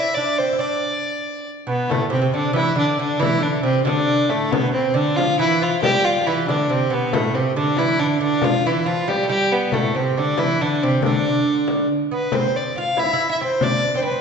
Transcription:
0.00 0.17 E4 medium
0.00 0.16 E5 medium
0.15 0.39 D4 medium
0.15 0.40 D5 medium
0.38 0.54 C4 medium
0.38 0.61 C5 medium
0.53 0.59 E4 soft
0.59 1.43 D4 medium
0.59 1.47 D5 medium
1.67 1.89 B2 medium
1.67 1.92 B3 medium
1.90 2.13 A2 medium
1.90 2.11 A3 medium
1.90 frame drum medium
2.10 2.15 C3 medium
2.10 2.32 C4 medium
2.16 2.20 C3 medium
2.22 2.33 C3 medium
2.34 2.53 D3 medium
2.34 2.55 D4 medium
2.34 frame drum soft
2.53 2.75 E3 medium
2.53 2.76 E4 medium
2.53 frame drum medium
2.75 2.98 D3 medium
2.75 2.98 D4 medium
2.99 3.19 D3 medium
2.99 3.22 D4 medium
3.20 3.40 E3 medium
3.20 3.44 E4 loud
3.20 frame drum medium
3.40 3.63 D3 medium
3.40 3.63 D4 medium
3.63 3.84 C3 medium
3.63 3.85 C4 medium
3.63 frame drum soft
3.85 4.31 D3 medium
3.85 4.32 D4 loud
3.85 frame drum medium
4.29 4.52 A2 medium
4.29 4.53 A3 medium
4.52 4.93 B2 medium
4.52 4.73 B3 medium
4.52 frame drum medium
4.73 4.97 C4 medium
4.94 5.17 D3 medium
4.94 5.18 D4 medium
4.94 frame drum soft
5.17 5.40 F3 medium
5.17 5.39 F4 loud
5.17 frame drum medium
5.39 5.62 E3 medium
5.39 5.65 E4 loud
5.61 5.81 F3 medium
5.61 5.82 F4 medium
5.82 6.20 G3 medium
5.82 6.06 G4 loud
5.82 frame drum medium
6.05 6.28 F4 medium
6.21 6.26 F3 medium
6.26 6.49 E3 medium
6.26 6.47 E4 medium
6.26 frame drum soft
6.48 6.69 D3 medium
6.48 6.72 D4 medium
6.48 frame drum medium
6.69 6.90 C3 medium
6.69 6.95 C4 medium
6.90 7.13 B2 medium
6.90 7.15 B3 medium
7.13 7.36 A2 medium
7.13 7.36 A3 medium
7.13 frame drum medium
7.35 7.56 C3 medium
7.35 7.56 C4 medium
7.56 7.78 D3 medium
7.56 7.80 D4 medium
7.56 frame drum soft
7.77 7.99 E3 medium
7.77 8.01 E4 loud
7.77 frame drum medium
7.99 8.19 D3 medium
7.99 8.21 D4 medium
8.21 8.43 D3 medium
8.21 8.46 D4 medium
8.42 8.66 F3 medium
8.42 8.68 F4 medium
8.42 frame drum medium
8.66 8.88 E3 medium
8.66 8.88 E4 medium
8.86 9.07 F3 medium
8.86 9.10 F4 medium
8.86 frame drum soft
9.08 9.23 G3 medium
9.08 9.29 G4 medium
9.08 frame drum medium
9.23 9.30 A3 medium
9.29 9.74 G3 medium
9.29 9.53 G4 loud
9.52 9.75 B3 medium
9.72 9.96 A2 medium
9.72 9.98 A3 medium
9.72 frame drum medium
9.95 10.15 C3 medium
9.95 10.20 C4 medium
10.17 10.37 D3 medium
10.17 10.40 D4 medium
10.17 frame drum soft
10.38 10.60 E3 medium
10.38 10.63 E4 medium
10.38 frame drum medium
10.61 10.83 D3 medium
10.61 10.84 D4 medium
10.83 11.04 C3 medium
10.83 11.04 C4 medium
11.02 11.87 D3 medium
11.02 11.86 D4 medium
11.02 frame drum medium
11.68 frame drum medium
11.89 frame drum soft
12.11 12.32 B3 medium
12.11 12.37 B4 medium
12.32 12.72 C4 medium
12.32 12.57 C5 medium
12.32 frame drum medium
12.56 12.76 D5 medium
12.75 12.97 F4 medium
12.75 13.01 F5 medium
12.75 frame drum soft
12.97 13.05 E4 medium
12.97 13.31 E5 medium
12.97 frame drum medium
13.06 13.12 E4 medium
13.13 13.28 E4 medium
13.30 13.41 E4 medium
13.30 13.40 E5 medium
13.42 13.63 C4 medium
13.42 13.65 C5 medium
13.61 13.95 D4 medium
13.61 13.95 D5 medium
13.61 frame drum medium
13.95 14.01 C4 medium
13.95 14.04 C5 medium
14.03 14.10 C4 medium
14.03 14.21 B4 medium
14.03 frame drum soft
14.12 14.21 C4 medium

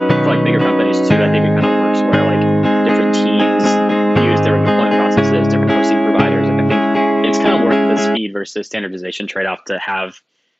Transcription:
0.09 0.60 B2 medium
0.09 0.61 D#3 medium
0.09 0.58 F#3 medium
0.09 0.59 C#4 medium
0.09 0.60 D#4 medium
0.09 0.60 B4 medium
0.59 1.10 F#3 medium
0.59 1.11 C#4 soft
0.59 1.10 D#4 soft
0.59 1.11 B4 soft
1.10 1.62 G#2 medium
1.10 1.62 D#3 medium
1.10 1.60 G#3 medium
1.10 1.61 C4 medium
1.10 1.62 D#4 medium
1.10 1.62 G#4 medium
1.61 2.12 G#3 soft
1.61 2.13 C4 medium
1.61 2.13 D#4 medium
1.61 2.13 G#4 medium
2.13 2.64 G#2 medium
2.13 2.64 D#3 medium
2.13 2.62 G#3 medium
2.13 2.63 C4 medium
2.13 2.64 D#4 medium
2.13 2.64 G#4 medium
2.63 2.89 G#3 soft
2.63 2.89 C4 medium
2.63 2.88 D#4 medium
2.63 2.88 G#4 medium
2.89 3.40 G#3 soft
2.89 3.40 C4 soft
2.89 3.39 D#4 soft
2.89 3.38 G#4 soft
3.39 3.63 G#3 soft
3.39 3.64 C4 soft
3.39 3.64 D#4 soft
3.39 3.65 G#4 soft
3.64 3.90 G#3 soft
3.64 3.90 C4 medium
3.64 3.89 D#4 medium
3.64 3.88 G#4 medium
3.89 4.15 G#3 soft
3.89 4.16 C4 soft
3.89 4.16 D#4 soft
3.89 4.16 G#4 soft
4.16 4.67 G#2 medium
4.16 4.67 D#3 medium
4.16 4.64 G#3 medium
4.16 4.65 C4 medium
4.16 4.66 D#4 medium
4.16 4.67 G#4 medium
4.66 4.92 G#3 soft
4.66 4.92 C4 medium
4.66 4.91 D#4 medium
4.66 4.90 G#4 medium
4.91 5.16 G#3 soft
4.91 5.18 C4 soft
4.91 5.18 D#4 soft
4.91 5.18 G#4 soft
5.17 5.69 G#2 medium
5.17 5.69 C#3 medium
5.17 5.66 G#3 medium
5.17 5.67 C#4 medium
5.17 5.68 E4 medium
5.17 5.69 G#4 medium
5.67 6.18 G#3 medium
5.67 6.18 C#4 medium
5.67 6.19 E4 medium
5.67 6.19 G#4 medium
6.19 6.70 G#2 medium
6.19 6.71 C#3 medium
6.19 6.68 G#3 medium
6.19 6.69 C#4 medium
6.19 6.70 E4 medium
6.19 6.70 G#4 medium
6.69 6.96 G#3 soft
6.69 6.95 C#4 medium
6.69 6.95 E4 medium
6.69 6.94 G#4 medium
6.95 7.46 G#3 soft
6.95 7.46 C#4 soft
6.95 7.45 E4 soft
6.95 7.44 G#4 soft
7.45 7.69 G#3 soft
7.45 7.71 C#4 soft
7.45 7.71 E4 soft
7.45 7.72 G#4 soft
7.71 7.97 G#3 medium
7.71 7.97 C#4 medium
7.71 7.96 E4 medium
7.71 7.96 G#4 medium
7.97 8.17 G#3 soft
7.97 8.17 C#4 soft
7.97 8.17 E4 soft
7.97 8.17 G#4 soft

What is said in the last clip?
for like bigger companies too, I think it kind of works where like different teams use different deployment processes, different hosting providers. Like I think it's kind of worth the speed versus standardization trade off to have